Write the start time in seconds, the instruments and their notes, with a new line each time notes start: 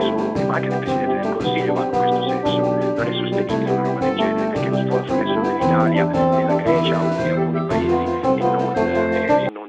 Already playing: tuba G1, woodwind section E4
0.00 euphonium A3, trumpet section G5, snare
0.17 french horn section G3 E4 G4, trumpet section G5, snare
0.35 tuba C2, euphonium G3, woodwind section G4, concert bass drum, snare
0.52 french horn section G3 E4 G4, euphonium G3, trumpet section G5, snare
0.69 french horn section G3 E4 G4, euphonium B3, trumpet section G5, snare
0.87 tuba G1, euphonium C4, concert bass drum, snare
1.05 french horn section G3 E4 G4, trumpet section G5
1.17 euphonium G3
1.22 french horn section G3 E4 G4, euphonium A3, trumpet section G5, snare
1.40 tuba B1, euphonium B3, woodwind section G4, concert bass drum, snare
1.57 french horn section G3 D4 G4, trumpet section G5, snare
1.68 euphonium D4
1.75 french horn section G3 D4 G4, euphonium C4, trumpet section G5, snare
1.93 tuba B1, euphonium B3, concert bass drum, snare
2.11 french horn section G3 D4 G4, trumpet section G5, snare
2.20 euphonium B3
2.26 french horn section G3 D4 G4, euphonium C4, trumpet section G5, snare
2.43 tuba B1, euphonium D4, concert bass drum, snare
2.62 french horn section G3 D4 G4, trumpet section G5, snare
2.81 french horn section G3 D4 G4, trumpet section G5, snare
2.98 tuba B1, woodwind section F4, concert bass drum, snare
3.14 french horn section G3 D4 G4, trumpet section G5
3.31 euphonium G3, french horn section G3 D4 G4, trumpet section G5, snare
3.49 tuba C2, euphonium A3, woodwind section E4, concert bass drum, snare, crash
3.66 french horn section G3 E4 G4, euphonium B3, trumpet section G5, snare
3.84 french horn section G3 E4 G4, trumpet section G5, snare
4.01 tuba G1, euphonium C4, woodwind section A4, concert bass drum, snare
4.18 french horn section G3 E4 G4, euphonium A3, trumpet section G5, snare
4.37 french horn section G3 E4 G4, trumpet section G5, snare
4.54 tuba C2, euphonium G3, woodwind section G4, concert bass drum, snare
4.72 euphonium G3, french horn section G3 E4 G4, trumpet section G5, snare
4.90 french horn section G3 E4 G4, euphonium B3, trumpet section G5, snare
5.08 tuba G1, euphonium C4, woodwind section E4, concert bass drum, snare
5.26 french horn section G3 E4 G4, trumpet section G5
5.35 euphonium A3
5.42 french horn section G3 E4 G4, euphonium B3, trumpet section G5, snare
5.60 tuba E2, euphonium C4, concert bass drum, snare
5.77 french horn section G3 C4 G4, trumpet section E5, snare
5.86 euphonium E4
5.94 french horn section G3 C4 G4, euphonium D4, trumpet section E5, snare
6.13 tuba E2, euphonium C4, woodwind section A4, concert bass drum, snare
6.30 french horn section G3 C4 G4, trumpet section E5, snare
6.41 euphonium C4
6.48 french horn section G3 C4 G4, euphonium D4, trumpet section E5, snare
6.66 tuba E2, euphonium E4, woodwind section G4, concert bass drum, snare
6.83 french horn section G3 C4 G4, woodwind section A4, trumpet section E5
7.00 french horn section G3 C4 G4, woodwind section B4, trumpet section E5
7.18 tuba E2, woodwind section C5, concert bass drum, snare
7.35 french horn section G3 C4 G4, woodwind section A4, trumpet section E5
7.53 french horn section G3 C4 G4, woodwind section G4, trumpet section E5
7.70 tuba F2, euphonium A3, woodwind section F4, concert bass drum, snare, crash
7.87 french horn section A3 C4 F4, euphonium B3, trumpet section C5, snare
8.04 french horn section A3 C4 F4, trumpet section C5, snare
8.23 tuba C2, euphonium C4, woodwind section A4, concert bass drum, snare
8.40 french horn section A3 C4 F4, euphonium B3, trumpet section C5, snare
8.58 french horn section A3 C4 F4, trumpet section C5, snare
8.74 tuba F2, euphonium A3, woodwind section C5, concert bass drum, snare
8.93 french horn section A3 C4 F4, euphonium A3, trumpet section C5, snare
9.10 french horn section A3 C4 F4, trumpet section C5, snare
9.29 tuba C2, euphonium D4, concert bass drum, snare
9.46 french horn section A3 C4 F4